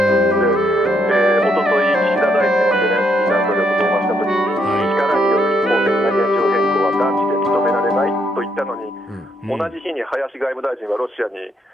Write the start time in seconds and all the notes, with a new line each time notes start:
Already playing: C5
0.07 G3 C4 E4 G4
0.30 G3 C4 E4 G4
0.52 G3 A4
0.84 F#3 A3 D4 F#4 C5
1.09 G3 D5
1.40 F#3 A3 D4 F#4 E5
1.65 G3 D5
1.93 F#3 A3 D4 F#4 C5
2.16 F#3 A3 D4 F#4 D5
2.40 G3 C5
2.71 F#3 A3 D4 F#4 B4
2.95 G3 C5
3.26 F#3 A3 D4 F#4 D5
3.44 E5
3.51 G3 D5
3.78 F#3 A3 D4 F#4
4.02 F#3 A3 D4 F#4
4.24 G3 F#4
4.48 A4
4.55 G3 C4 E4 G4
4.80 G3 A4
5.10 G3 C4 E4 G4
5.35 G3 A4
5.62 G3 C4 E4 G4
5.66 B4
5.85 G3 C4 E4 G4 A4
6.08 G3 G4
6.38 G3 B3 D4 G4
6.63 D3
6.92 G3 B3 D4 G4
7.17 G3
7.45 G3 B3 D4 G4
7.68 G3 B3 D4 G4
7.90 G3 B3 D4 G4